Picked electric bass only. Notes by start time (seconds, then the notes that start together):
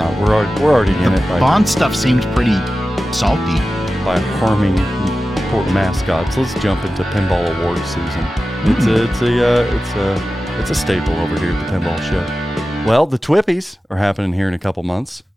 Already playing: F#1
0.27 A1
0.58 F#1
0.87 A1
1.17 F#1
1.77 A1
2.36 B1
3.27 E2
3.57 A1
3.87 F#1
4.17 C2
4.77 B1
5.36 F#1
5.66 B1
5.97 F#1
6.27 F#1
6.57 F#1
6.87 F#1
7.17 F#1
7.47 F#1
7.77 C#2
8.37 B1
8.67 B1
8.96 B1
9.27 B1
9.58 B1
10.17 B1
10.48 B1
10.77 D2
11.07 D2
11.38 D2
11.67 D2
11.97 D2
12.27 D2
12.57 D2